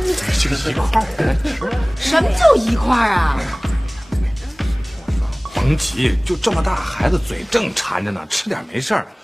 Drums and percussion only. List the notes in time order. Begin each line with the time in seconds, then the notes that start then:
0.05 open hi-hat, shaker
0.18 shaker
0.28 kick, shaker
0.41 shaker
0.53 open hi-hat, shaker
0.66 shaker
0.76 kick, clap, shaker
1.01 open hi-hat, shaker
1.14 shaker
1.24 kick, shaker
1.38 shaker
1.49 open hi-hat, shaker
1.61 high woodblock, shaker
1.72 kick, clap, shaker
1.97 open hi-hat, shaker
2.10 shaker
2.20 kick, shaker
2.34 shaker
2.45 open hi-hat, shaker
2.58 shaker
2.68 kick, clap, shaker
2.93 open hi-hat, shaker
3.06 shaker
3.16 kick, shaker
3.30 shaker
3.40 open hi-hat, shaker
3.53 high woodblock, shaker
3.64 kick, clap, shaker
3.88 open hi-hat, shaker
4.01 shaker
4.12 kick, shaker
4.25 shaker
4.36 open hi-hat, shaker
4.50 shaker
4.60 kick, clap, shaker
4.84 open hi-hat, shaker
4.98 shaker
5.08 kick, shaker
5.22 shaker
5.32 open hi-hat, shaker
5.45 high woodblock, shaker
5.56 kick, clap, shaker
5.80 clap, open hi-hat, shaker
5.94 shaker
6.04 kick, shaker
6.17 shaker
6.28 open hi-hat, shaker
6.42 shaker
6.52 kick, clap, shaker
6.66 shaker
6.77 open hi-hat, shaker
6.90 shaker
7.00 kick, crash